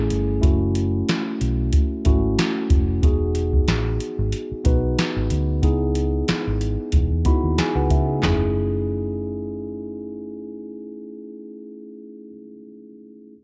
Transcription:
Already playing: A3 C#4 E4 G#4
0.10 G1, closed hi-hat
0.41 F#1 A3 C#4 E4 F#4, kick, closed hi-hat
0.75 closed hi-hat
1.09 snare, closed hi-hat
1.41 B1, closed hi-hat
1.73 kick, closed hi-hat
2.05 G#1 A3 C#4 E4 F#4, kick, closed hi-hat
2.39 snare, closed hi-hat
2.70 F1, kick, closed hi-hat
3.02 E1 B3 D#4 F#4 G#4, kick, closed hi-hat
3.35 closed hi-hat
3.53 kick
3.68 A1, snare, closed hi-hat
4.00 closed hi-hat
4.19 G#1
4.32 closed hi-hat
4.52 muted fingered electric bass stroke
4.64 B1 B3 D#4 F#4 B4, kick, closed hi-hat
4.99 snare, closed hi-hat
5.16 G#1
5.30 D2, closed hi-hat
5.62 C#2 B3 D#4 E4 G#4, kick, closed hi-hat
5.95 closed hi-hat
6.28 muted fingered electric bass stroke, snare, closed hi-hat
6.47 G#1
6.61 closed hi-hat
6.92 E1, kick, closed hi-hat
7.12 E2
7.25 B3 D#4 E4 F#4 B5, kick, closed hi-hat
7.44 D#2
7.58 D#4 G#4 G#5, muted fingered electric bass stroke, snare, closed hi-hat
7.75 C#2 F#4 B4 F#5
7.90 C#3 E5, kick, closed hi-hat
8.08 D#4 G#4
8.19 A3 C#4, clap, floor tom
8.23 F#1 E4 G#4, snare

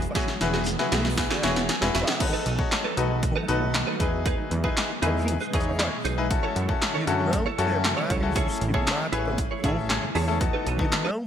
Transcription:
Already playing: E3 F#3 G#3 B3 G#4
0.02 muted clean electric guitar stroke, closed hi-hat
0.15 B3 E4 F#4 G#4 C#5, kick, snare, closed hi-hat
0.28 muted clean electric guitar stroke, snare
0.41 E1 E4 F#4 G#4 B4, muted clean electric guitar stroke, snare, closed hi-hat
0.53 B3 F#4 G#4, snare
0.66 muted clean electric guitar stroke, snare, closed hi-hat
0.79 E4 F#4 G#4 B4, muted clean electric guitar stroke, snare
0.92 B1 B3 F#4 G#4, snare, closed hi-hat
1.05 muted clean electric guitar stroke, snare
1.17 E4 F#4 G#4 B4, muted clean electric guitar stroke, kick, snare, closed hi-hat
1.30 B3 F#4 G#4, snare
1.43 E1 B3 E4 F#4 G#4 C#5, snare, closed hi-hat
1.56 muted clean electric guitar stroke, snare, closed hi-hat
1.69 G#5, muted clean electric guitar stroke, snare, closed hi-hat
1.82 E1 E4 F#4 G#4 B4, muted clean electric guitar stroke, snare
1.95 E1 B3 F#4 G#4 E5, snare, closed hi-hat
2.07 muted clean electric guitar stroke, snare, closed hi-hat
2.20 D#3 F#3 A3 B3 D#4 F#4 A4 B4, muted clean electric guitar stroke, kick, closed hi-hat, crash
2.33 D#4 A4 B4
2.46 B1 D#4 A4 B4, closed hi-hat
2.59 D#4 F#4 A4 C#5, muted clean electric guitar stroke, kick
2.72 muted clean electric guitar stroke, snare, clap, closed hi-hat
2.84 D#4 A4 B4
2.97 B1 D#4 F#4 A4 B4, muted clean electric guitar stroke, closed hi-hat
3.10 muted clean electric guitar stroke
3.23 muted clean electric guitar stroke, kick, closed hi-hat
3.36 D#4 A4 B4
3.48 B1 D#4 F#4 A4 B4, closed hi-hat
3.62 muted clean electric guitar stroke
3.74 muted clean electric guitar stroke, snare, clap, closed hi-hat
3.87 D#4 A4 B4
4.00 E2 B2 E3 G#3 D#4 E4 G#4 B4 D#5, kick, closed hi-hat
4.13 muted clean electric guitar stroke
4.25 D#4 G#4 B4, kick, closed hi-hat
4.38 muted clean electric guitar stroke
4.51 E2, muted clean electric guitar stroke, closed hi-hat
4.64 D#4 E4 G#4 B4, kick
4.77 muted clean electric guitar stroke, snare, clap, closed hi-hat
4.89 muted clean electric guitar stroke
5.02 E2 D#4 E4 G#4 B4, closed hi-hat
5.15 muted clean electric guitar stroke
5.28 muted clean electric guitar stroke, closed hi-hat
5.41 D#4 G#4 B4
5.53 E2 D#4 E4 G#4 B4 C#5, kick, closed hi-hat
5.66 muted clean electric guitar stroke
5.79 muted clean electric guitar stroke, snare, clap, closed hi-hat
5.92 muted clean electric guitar stroke
6.05 B1 D#4 G#4 B4, closed hi-hat
6.18 D#4 E4 G#4 B4, muted clean electric guitar stroke
6.30 C#3 F#3 A3 C#4 E4 F#4 A4, muted clean electric guitar stroke, kick, closed hi-hat
6.43 E4 A4 C#5
6.56 F#2 E4 A4 C#5, closed hi-hat
6.69 C#4 E4 F#4 A4, muted clean electric guitar stroke, kick
6.82 muted clean electric guitar stroke, snare, clap, closed hi-hat
6.94 E4 A4 C#5
7.07 F#2 C#4 E4 F#4 A4, muted clean electric guitar stroke, closed hi-hat
7.20 muted clean electric guitar stroke
7.33 muted clean electric guitar stroke, kick, closed hi-hat
7.46 E4 A4 C#5
7.58 F#2 C#4 E4 F#4 A4 C#5, closed hi-hat
7.72 muted clean electric guitar stroke
7.84 muted clean electric guitar stroke, snare, clap, closed hi-hat
7.97 E4 A4 C#5
8.10 C#2 E4 A4 C#5, kick, closed hi-hat
8.22 C#4 E4 F#4 A4, muted clean electric guitar stroke
8.35 A3 C#4 E4 G#4 A4 C#5, kick, closed hi-hat
8.48 muted clean electric guitar stroke
8.61 A1, muted clean electric guitar stroke, closed hi-hat
8.74 C#4 E4 G#4 A4 C#5, kick
8.87 muted clean electric guitar stroke, snare, clap, closed hi-hat
9.00 muted clean electric guitar stroke
9.12 A1 C#4 E4 G#4 B4 C#5, closed hi-hat
9.25 muted clean electric guitar stroke
9.38 muted clean electric guitar stroke, kick, closed hi-hat
9.51 E4 G#4 C#5
9.64 A1 C#4 E4 G#4 A4 C#5 E5, kick, closed hi-hat
9.77 muted clean electric guitar stroke
9.89 G#5, muted clean electric guitar stroke, snare, clap, closed hi-hat
10.02 muted clean electric guitar stroke
10.15 E2 E4 G#4 C#5 A5, open hi-hat
10.28 C#4 E4 G#4 A4, muted clean electric guitar stroke
10.40 D#3 F#3 B3 D#4 F#4 A4, muted clean electric guitar stroke, kick, closed hi-hat
10.53 D#4 A4 B4
10.66 B1 D#4 A4 B4, closed hi-hat
10.79 B3 D#4 F#4 A4, muted clean electric guitar stroke, kick
10.92 muted clean electric guitar stroke, snare, clap, closed hi-hat
11.05 D#4 A4 B4

